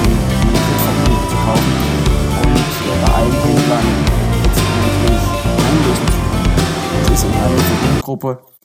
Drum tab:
HH |o-o-o-o-o-o-o-o-|o-o-o-o-o-o-o-o-|o-o-o-o-o-o-o-o-|o-o-o-o-o-o-o-o-|
SD |----o-------o---|----o-------o---|----o-------o---|----o-------o---|
BD |o--o----o-------|o--o----o-------|o--o----o-------|o--o----o-------|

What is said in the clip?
einem, in einem Trittvertrieb zu kaufen und äh, bei allen Händlern letztendlich einlösen zu können. Das ist in einer Verbundgruppe